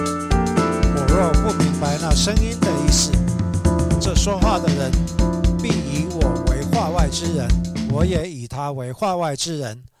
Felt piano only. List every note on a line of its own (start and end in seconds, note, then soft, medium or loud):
0.00 0.28 D4 medium
0.00 0.33 A4 medium
0.30 0.56 A#3 medium
0.30 0.57 G4 medium
0.56 2.58 F3 medium
0.56 1.05 D4 medium
0.56 2.58 E4 medium
0.56 1.04 A4 medium
1.08 2.61 D4 medium
1.08 3.61 A4 medium
2.62 3.35 F3 medium
2.62 3.35 D4 medium
2.62 3.36 E4 medium
3.64 3.88 F3 soft
3.64 3.88 D4 soft
3.64 3.88 E4 medium
4.41 5.17 F3 soft
4.41 5.18 D4 soft
4.41 5.18 E4 medium
5.19 5.42 F3 soft
5.19 5.42 D4 soft
5.19 5.42 E4 soft
6.21 8.21 F3 soft
6.21 8.21 D4 soft
6.21 8.21 E4 soft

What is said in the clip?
：“我若不明白那声音的意思，这说话的人必以我为话外之人，我也以他为话外之人。